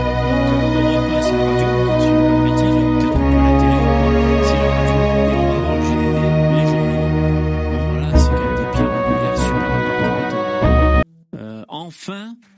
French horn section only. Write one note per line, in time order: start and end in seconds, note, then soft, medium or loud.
0.00 0.33 B3 medium
0.31 0.63 C#4 medium
0.62 1.24 D#4 medium
1.24 1.87 F#4 medium
1.89 2.49 D#4 medium
2.50 3.12 D#4 medium
3.15 3.76 C#4 medium
3.78 4.40 A#3 medium
4.40 5.33 G#3 medium
5.34 5.64 F4 medium
5.65 7.52 D#4 medium
8.14 11.03 F#3 medium
8.14 11.03 D#4 medium